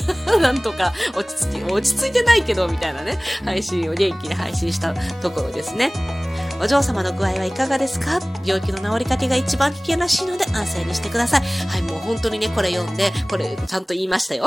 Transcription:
0.00 D#2 D#5, kick
0.14 shaker
0.28 D#4, open hi-hat, shaker
0.42 kick, shaker
0.56 A3, finger snap, shaker
0.71 D#4
0.85 kick, open hi-hat, shaker
0.99 B3, shaker
1.13 D#4 C#5, shaker
1.28 D#4
1.41 C#2 D#4 B4, kick, open hi-hat, shaker
1.55 A4, percussion blips, shaker
1.69 finger snap, shaker
1.98 D#4, open hi-hat, shaker
2.12 shaker
2.19 B4
2.26 D#2 A3 A4, kick, shaker
2.41 D#4, shaker
2.54 open hi-hat
2.69 B3, kick, percussion blips, shaker
2.83 D#4, finger snap, shaker
2.98 D#4, shaker
3.11 D#4, kick, open hi-hat, shaker
3.26 A4, shaker
3.40 C#2
3.68 F#2 F#4, open hi-hat
3.83 percussion blips, shaker
3.97 B3, finger snap, shaker
4.11 F#4
4.25 F#2 B3, open hi-hat, shaker
4.28 shaker
4.32 shaker
4.35 shaker
4.39 A3, percussion blips, shaker
4.42 shaker
4.46 shaker
4.50 shaker
4.53 F#2 F#5 C#6, kick, shaker
4.67 shaker
4.81 E4 B4, open hi-hat, shaker
4.96 F#5, kick, shaker
5.10 B3, finger snap, shaker
5.24 E4 F#5, shaker
5.38 kick, open hi-hat, shaker
5.52 E4, shaker
5.66 E4 D#5 F#5, shaker
5.80 G#4, shaker
5.95 E2 E4 F#5, kick, open hi-hat, shaker
6.09 E5, percussion blips, shaker
6.23 C#5, shaker
6.36 F#5, shaker
6.51 E4, finger snap, open hi-hat, shaker
6.65 F#5, shaker
6.80 F#2 B3 B4, kick, shaker
6.94 E4, shaker
7.08 F#5, shaker
7.22 E4, kick, shaker
7.36 E4 F#5, finger snap, shaker
7.50 G#4, shaker
7.65 E4, open hi-hat, shaker
7.78 E5 F#5, shaker
7.92 E2, shaker
8.07 F#5, shaker
8.20 F#2 E4, open hi-hat, shaker
8.35 percussion blips, shaker
8.49 B3 F#5, shaker
8.63 E4, kick, shaker
8.77 F#2 F#5, finger snap, open hi-hat, shaker
8.91 E4, shaker
9.05 F#2 E4, kick, shaker
9.19 A4 F#5, shaker
9.34 E4 C#5, open hi-hat
9.48 E5 F#5, kick, shaker
9.58 shaker
9.62 finger snap, shaker
9.77 shaker
9.90 E4 F#5, kick, open hi-hat, shaker
10.06 shaker
10.12 F#5
10.19 C#4 E5 F#5, shaker
10.33 E4, shaker
10.47 E2, kick, open hi-hat, shaker
10.61 E4 F#5, percussion blips, shaker
10.75 E4, shaker
10.89 A4 F#5, shaker
11.03 E4 D#5, finger snap, open hi-hat, shaker
11.18 E5, shaker
11.31 F#2 C#5 F#5, kick, shaker
11.46 shaker
11.60 E4 E5 F#5, open hi-hat, shaker
11.74 kick, shaker
11.88 C#4, finger snap, shaker
12.02 E4 F#5, shaker
12.17 kick, open hi-hat, shaker
12.31 E4 F#5, shaker
12.45 E2 E4 E5, shaker
12.59 A4, shaker
12.73 A2 A4 F#5, open hi-hat, shaker
12.80 shaker
12.87 A3, percussion blips, shaker
12.95 shaker
13.01 C#6, shaker
13.16 F#5, kick, shaker
13.30 A2 C#5, finger snap, open hi-hat
13.44 F#5, percussion blips, shaker
13.58 F#2 B3 E5, kick, shaker

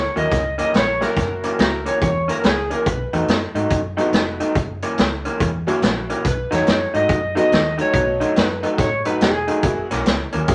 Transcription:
Already playing: C#5
0.15 D#2 F#2 E3 F#3 A#3 C#4 E4 F#4 D#5, closed hi-hat
0.32 C#2, kick, snare, closed hi-hat
0.58 F#2 E3 A#3 C#4 D#5, closed hi-hat
0.74 A#1 C#5, snare, closed hi-hat
1.00 F#2 E3 F#3 A#3 C#4 E4 F#4 A#4, snare, closed hi-hat
1.17 F#1, kick, snare, closed hi-hat
1.43 F#2 E3 A#3 C#4, closed hi-hat
1.59 C#2 F#3 A#3 C#4 E4 F#4 A#4, snare, closed hi-hat
1.86 F#2 E3 A#3 C#4 C#5, closed hi-hat
2.01 E2 C#5, kick, closed hi-hat
2.28 F#2 E3 A#3 C#4 A#4, closed hi-hat
2.43 C#2 G#4, snare, closed hi-hat
2.70 F#2 E3 A#3 C#4 A#4, closed hi-hat
2.86 B1 B4, kick, closed hi-hat
3.13 E2 B2 F#3 A3 D#4, closed hi-hat
3.28 F#2, snare, closed hi-hat
3.54 G#2 B2 F#3 A3 D#4, closed hi-hat
3.70 F#2, kick, closed hi-hat
3.97 B2 F#3 A3 B3 D#4 F#4, closed hi-hat
4.12 F1, snare, closed hi-hat
4.40 B2 F#3 A3 D#4, closed hi-hat
4.55 F#1, kick, closed hi-hat
4.82 F#2 E3 A#3 C#4, closed hi-hat
4.98 C#2, snare, closed hi-hat
5.25 F#2 E3 A#3 C#4, closed hi-hat
5.40 E2, kick, closed hi-hat
5.67 F#2 E3 F#3 A#3 C#4 E4 F#4, closed hi-hat
5.82 A#1, snare, closed hi-hat
6.10 F#2 E3 A#3 C#4, closed hi-hat
6.25 B1 B4, kick, closed hi-hat
6.51 E2 B2 F#3 A3 D#4 C#5, snare, closed hi-hat
6.67 F#2, snare, closed hi-hat
6.94 G#2 B2 F#3 A3 D#4 D#5, closed hi-hat
7.09 F#2, kick, closed hi-hat
7.35 B2 F#3 A3 B3 D#4 F#4 D#5, closed hi-hat
7.52 D#2, snare, closed hi-hat
7.78 B2 F#3 A3 D#4 C#5, closed hi-hat
7.93 B1 F#3 A3 B3 D#4 F#4, kick, closed hi-hat
8.20 B2 F#3 A3 D#4, closed hi-hat
8.36 F#2 B4, snare, closed hi-hat
8.63 B2 F#3 A3 D#4 B4, closed hi-hat
8.78 A2 C#5, kick, snare, closed hi-hat
9.05 B2 F#3 A3 D#4 B4, closed hi-hat
9.21 E1 G#4, snare, closed hi-hat
9.48 B2 F#3 A3 D#4, closed hi-hat
9.63 F#1 F#3 A#3 C#4 E4 F#4, kick, closed hi-hat
9.91 B1 F#2 E3 A#3 C#4, snare, closed hi-hat
10.06 C#2, snare, closed hi-hat
10.32 D#2 F#2 E3 A#3 C#4, closed hi-hat
10.47 C#2 F#3 A#3 C#4 E4 G#4, kick, closed hi-hat

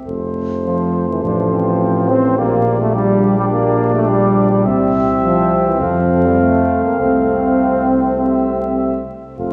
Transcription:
0.06 F1 A4 C5
0.66 F3
1.09 E3
1.24 A1 F3 D4
1.53 C4
2.09 C4
2.38 A#1 A#3 G4 D5
2.81 A3
2.95 G3 D4
3.38 G3
3.52 A#3
3.95 A3
4.09 G3
4.51 G3
4.66 C2 C4 E5
5.23 F3
5.68 E3
5.81 F2 F3 A4 F5
6.26 G3
6.40 A3
6.85 A#3
7.00 C2 A3 C4
8.19 G4 E5
9.38 F1 F4 A4 C5

